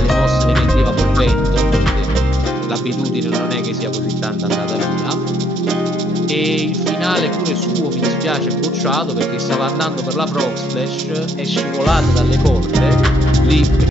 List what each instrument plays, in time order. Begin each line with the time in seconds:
Already playing: string machine A#3
0.08 upright bass C2, string machine C3 D#3 G3 D#4, hollow-body jazz guitar C4 D#4 G4 C5, grand piano D#5, kick, shaker
0.27 shaker
0.40 shaker
0.56 clap, mid tom, shaker
0.68 upright bass G1, grand piano C5, kick, shaker
0.86 shaker
0.97 upright bass G1, hollow-body jazz guitar C4 D#4 G4 A#4 D#5, shaker
1.15 shaker
1.27 grand piano A#4, kick, shaker
1.45 shaker
1.56 hollow-body jazz guitar C4 D#4 G4 A#4 D#5, shaker
1.72 hollow-body jazz guitar C4 D#4 G4 A#4 C5, mid tom, shaker
1.86 kick, clap, shaker
2.04 shaker
2.15 upright bass C2, hollow-body jazz guitar C4 D#4 G4 A#4 C5, shaker
2.33 shaker
2.43 string machine C3 F3 G#3 D#4 G4, hollow-body jazz guitar G#3 D#4 F4 G4 C5, shaker
2.63 shaker
2.76 shaker
2.92 shaker
3.05 shaker
3.21 shaker
3.32 hollow-body jazz guitar G#3 D#4 F4 G4 D#5, shaker
3.51 shaker
3.64 shaker
3.80 shaker
3.94 shaker
4.10 shaker
4.23 shaker
4.39 shaker
4.50 hollow-body jazz guitar G#3 D#4 F4 G4 D#5, shaker
4.68 shaker
4.79 hollow-body jazz guitar G#3 D#4 F4 G4 C5, string machine F4, shaker
4.98 shaker
5.11 shaker
5.27 shaker
5.40 shaker
5.56 shaker
5.67 hollow-body jazz guitar G#3 D#4 F4 G4 D#5, shaker
5.86 shaker
5.99 shaker
6.16 shaker
6.29 shaker
6.45 shaker
6.58 shaker
6.74 shaker
6.86 hollow-body jazz guitar G#3 D#4 F4 G4 D#5, shaker
7.04 shaker
7.15 string machine C#3 A#3, hollow-body jazz guitar A#3 C#4 F4 G#4 C5, shaker
7.33 shaker
7.46 shaker
7.62 shaker
7.75 shaker
7.92 shaker
8.02 hollow-body jazz guitar A#3 C#4 F4 G#4 C#5, shaker
8.21 shaker
8.34 shaker
8.50 shaker
8.63 shaker
8.80 shaker
8.93 shaker
9.09 shaker
9.21 hollow-body jazz guitar A#3 C#4 F4 G#4 C#5, shaker
9.39 shaker
9.49 hollow-body jazz guitar A#3 C#4 F4 G#4 C5, shaker
9.68 shaker
9.81 shaker
9.98 shaker
10.11 shaker
10.27 shaker
10.37 hollow-body jazz guitar A#3 C#4 F4 G#4 C#5, shaker
10.57 shaker
10.70 shaker
10.86 shaker
10.99 shaker
11.15 shaker
11.28 shaker
11.45 shaker
11.56 hollow-body jazz guitar A#3 C#4 F4 G#4 C#5, shaker
11.74 shaker
11.84 upright bass F1, string machine D#3 G#3 C4 F4 G4, hollow-body jazz guitar G#3 D#4 F4 G4 C5, kick, crash, shaker
12.03 mid tom, shaker
12.16 shaker
12.32 shaker
12.45 upright bass F2, kick, mid tom, shaker
12.62 shaker
12.73 upright bass C2, hollow-body jazz guitar G#3 D#4 F4 G4 D#5, shaker
12.91 mid tom, shaker
13.04 kick, clap, shaker
13.21 shaker
13.34 mid tom, shaker
13.50 shaker
13.63 kick, shaker
13.80 mid tom, shaker